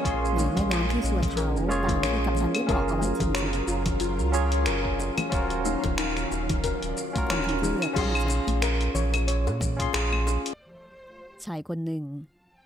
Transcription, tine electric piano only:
X:1
M:4/4
L:1/16
Q:"Swing 16ths" 1/4=91
K:Bbm
V:1 name="Tine electric piano"
[DFAc']8- [DFAc']2 [DFAd] z4 z | [DFAB]8- [DFAB]2 [DFAd] z4 z | [DFGB]8- [DFGB]2 z [DFGB]4- [DFGB] | [DFAc']8- [DFAc']2 z [DFAc']4- [DFAc'] |]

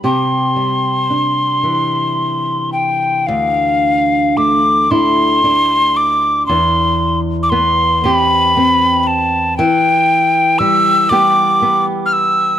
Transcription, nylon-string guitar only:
X:1
M:6/8
L:1/8
Q:3/8=38
K:Ddor
V:1 name="Nylon-string guitar"
[C,G] G, D E,3 | D,,2 A, [A,DE] D2 | E,,2 B, [B,CG] C2 | E,2 G, [G,B,G] B,2 |]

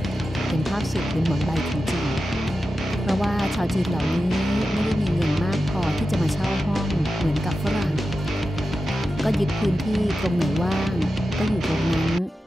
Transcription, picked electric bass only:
X:1
M:4/4
L:1/16
Q:1/4=98
K:Bphr
V:1 name="Picked electric bass" clef=bass
B,,,, B,,,, B,,,, B,,,, B,,,, B,,,, C,,, B,,,, B,,,, B,,,, E,,, B,,,, C,,,2 B,,,, D,,, | B,,,, B,,,, B,,,, B,,,, B,,,, B,,,, C,,, B,,,, B,,,, B,,,, E,,, B,,,, C,,,2 B,,,, D,,, | G,,, G,,, G,,, G,,, G,,, G,,, G,,, G,,, G,,, G,,, C,, G,,, G,,, G,,, A,,, G,,, | G,,, G,,, G,,, G,,, G,,, G,,, G,,, G,,, G,,, G,,, C,, G,,, G,,, G,,, A,,, G,,, |
B,,,, B,,,, B,,,, B,,,, B,,,, B,,,, C,,, B,,,, B,,,, B,,,, E,,, B,,,, C,,,2 B,,,, D,,, |]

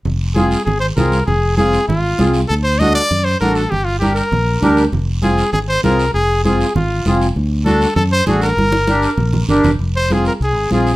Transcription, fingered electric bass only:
X:1
M:4/4
L:1/8
Q:1/4=197
K:Fdor
V:1 name="Fingered electric bass" clef=bass
F,,,4 A,,,2 C,,2 | F,,,4 A,,,2 C,,2 | D,,4 ^F,,2 =A,,,2 | G,,,4 B,,,2 D,,2 |
F,,,4 A,,,2 C,,2 | F,,,4 A,,,2 F,,,2 | D,,4 ^F,,2 =A,,,2 | G,,,4 B,,,2 G,,, F,,, |
F,,,4 C,, A,,, B,,,2 |]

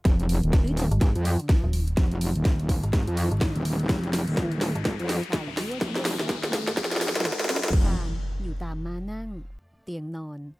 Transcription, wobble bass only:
X:1
M:4/4
L:1/16
Q:"Swing 16ths" 1/4=125
K:Ebdor
V:1 name="Wobble bass" clef=bass
F,,,3 E,,,4 z A,,, F,,2 z4 z | F,,,3 E,,,4 z A,,, F,,2 z2 E,,,3 | F,,,3 E,,,4 z A,,, F,,2 z4 z | F,,,3 E,,,4 z F,,,3 A,,,3 G,,,2 |
F,,,2 z12 z2 |]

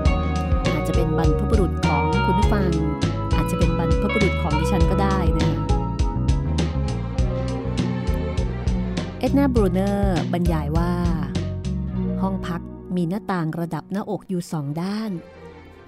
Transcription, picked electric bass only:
X:1
M:4/4
L:1/16
Q:"Swing 16ths" 1/4=101
K:B
V:1 name="Picked electric bass" clef=bass
D,,4 A,,,2 B,,,2 C,,2 D,,2 E,,2 =C,,2 | C,,4 G,,,2 A,,,2 B,,,2 C,,2 D,,2 =C,,2 | C,,4 G,,,2 A,,,2 z B,,, C,, D,,2 C,, A,,,2 | B,,,3 B,,, B,,2 D,,2 B,,,2 A,,,2 F,,,2 C,,2 |
B,,,3 B,,, B,,2 D,,2 B,,,2 A,,,2 F,,,2 C,,2 | B,,,16 |]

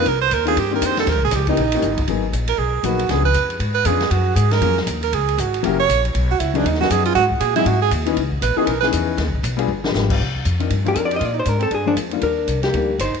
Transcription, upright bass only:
X:1
M:4/4
L:1/8
Q:"Swing" 1/4=236
K:Eb
V:1 name="Upright bass" clef=bass
C,,2 E,,2 G,,2 F,,2 | (3E,, _D,, B,,, D,,2 B,,,2 G,,,2 | [K:G#m] G,,,2 A,,,2 B,,,2 A,,,2 | C,,2 ^E,,2 G,,2 E,,2 |
F,,2 G,,2 ^E,,2 D,,2 | C,,2 G,,,2 F,,,2 A,,,2 | B,,,2 C,,2 D,,2 F,,2 | G,,2 A,,2 G,,2 D,,2 |
C,,2 A,,, z B,,,2 E,,2 | (3D,, C,, B,,, B,,,2 =G,,,2 _A,,,2 | [K:Cm] C,,2 F,,2 G,,2 F,,2 | B,,2 A,,2 G,,2 F,,2 |
E,,2 C,,2 D,,2 G,,, z |]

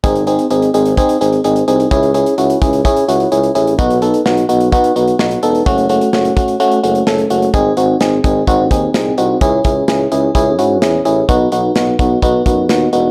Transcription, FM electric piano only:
X:1
M:4/4
L:1/8
Q:1/4=128
K:G#phr
V:1 name="FM electric piano"
[^B,DG] [B,DG] [B,DG] [B,DG] [B,DG] [B,DG] [B,DG] [B,DG] | [CEG] [CEG] [CEF] [CEG] [CEG] [CEF] [CEG] [CEG] | [B,DF] [B,DA] [B,DF] [B,DF] [B,DF] [B,DF] [B,DF] [B,DA] | [A,CF] [A,CF] [A,CF] [A,CF] [A,CF] [A,CF] [A,CA] [A,CF] |
[^B,DG] [B,DF] [B,DG] [B,DG] [B,DF] [B,DG] [B,DG] [B,DF] | [CEG] [CEG] [CEG] [CEG] [CEG] [CEF] [CEG] [CEG] | [B,DF] [B,DF] [B,DF] [B,DF] [B,DF] [B,DF] [B,DF] [B,DF] |]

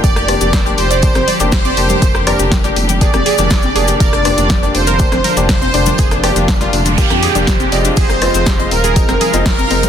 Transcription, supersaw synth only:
X:1
M:4/4
L:1/8
Q:1/4=121
K:Gphr
V:1 name="Supersaw synth"
d3 c3 c2- | c z3 d4 | d3 c3 c2- | c z3 G4 |
c3 B3 B2 |]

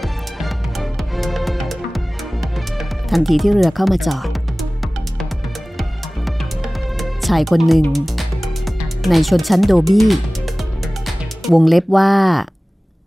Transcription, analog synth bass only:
X:1
M:4/4
L:1/16
Q:"Swing 16ths" 1/4=125
K:Ebm
V:1 name="Analog synth bass" clef=bass
E,,, z2 B,,,3 E,,,3 E,,,3 E,,, z3 | E,,, z2 B,,,3 E,,,3 E,,,3 E,,, z3 | E,,, z2 B,,,3 E,,,3 E,,,3 E,,, z3 | E,,, z2 B,,,3 E,,,3 E,,,3 E,,, z3 |
E,,, z2 B,,,3 E,,,3 E,,,3 E,,, z3 | E,,, z2 B,,,3 E,,,3 E,,,3 E,,, z3 |]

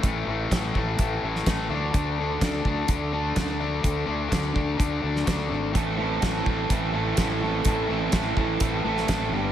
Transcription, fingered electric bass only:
X:1
M:4/4
L:1/8
Q:1/4=126
K:Am
V:1 name="Fingered electric bass" clef=bass
A,,, A,,, A,,, A,,, A,,, A,,, A,,, D,, | D,,2 D,, D,, D,,2 D,,2 | D,, D,, D,, D,, D,, D,, D,, ^G,,, | A,,,2 A,,, A,,, A,,,2 A,,,2 |
A,,, A,,, A,,, A,,, A,,, A,,, A,,, G,,, |]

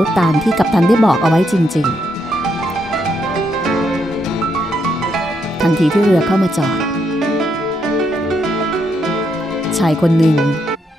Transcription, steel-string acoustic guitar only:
X:1
M:4/4
L:1/8
Q:"Swing" 1/4=201
K:A
V:1 name="Steel-string acoustic guitar"
[A,,E,A,CE] [A,CE] [E,A,CE] [A,CE] [A,,E,A,CE] [A,CE] [E,A,CE] [A,CE] | [E,,B,,E,G,B,E] [E,G,B,E] [E,G,B,E] [E,G,B,E] [E,,B,,E,G,B,E] [E,G,B,E] [E,G,B,E] [E,G,B,E] | [E,,B,,E,G,B,E] [E,G,B,E] [E,G,B,E] [E,G,B,E] [E,,B,,E,G,B,E] [E,G,B,E] [E,G,B,E] [E,G,B,E] | [A,,E,A,CE] [A,CE] [E,A,CE] [A,CE] [A,,E,A,CE] [A,CE] [E,A,CE] [A,CE] |
[E,,B,,E,G,B,E] [E,G,B,E] [E,G,B,E] [E,G,B,E] [E,,B,,E,G,B,E] [E,G,B,E] [E,G,B,E] [E,G,B,E] | [A,,E,A,CE] [A,CE] [E,A,CE] [A,CE] [A,,E,A,CE] [A,CE] [E,A,CE] [A,CE] | [D,A,DF] [A,DF] [D,A,DF] [A,DF] [D,A,DF] D [D,A,DF] [A,DF] | [A,,E,A,CE] [CE] [E,A,CE] [A,CE] [A,,E,A,CE] [A,CE] [E,A,CE] [A,CE] |
[A,,E,A,CE] [A,CE] [E,A,CE] [A,CE] [A,,E,A,CE] [A,E] [E,A,CE] [A,CE] |]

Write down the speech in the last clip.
ตามที่กัปตันได้บอกเอาไว้จริงๆ ทันทีที่เรือเข้ามาจอดชายคนหนึ่ง